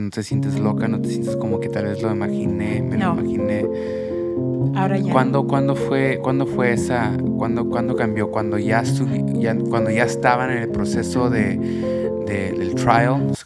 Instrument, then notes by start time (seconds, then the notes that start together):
felt piano
0.31 C#3
0.54 G#3
0.78 A#3
1.03 F4
1.27 C#5
1.51 A#4
1.75 C#5
2.00 F4
2.22 G#3
2.45 F2
2.70 C3
2.93 A3
3.16 F4
3.39 C5
3.63 A4
3.87 C5
4.10 F4
4.36 C3
4.61 C#3
4.83 G#3
5.07 A#3
5.32 F4
5.56 C#5
5.80 A#4
6.04 C#5
6.28 F4
6.52 G#3
6.77 F2
7.01 C3
7.24 A3
7.47 F4
7.71 C5
7.93 A4
8.15 C5
8.39 F4
8.64 C3
8.87 C#3
9.11 G#3
9.34 A#3
9.56 F4
9.79 C#5
10.02 A#4
10.26 C#5
10.47 F4
10.70 G#3
10.93 F2
11.15 C3
11.36 A3
11.58 F4
11.82 C5
12.04 A4
12.27 C5
12.50 F4
12.72 C3
12.97 C#3
13.18 G#3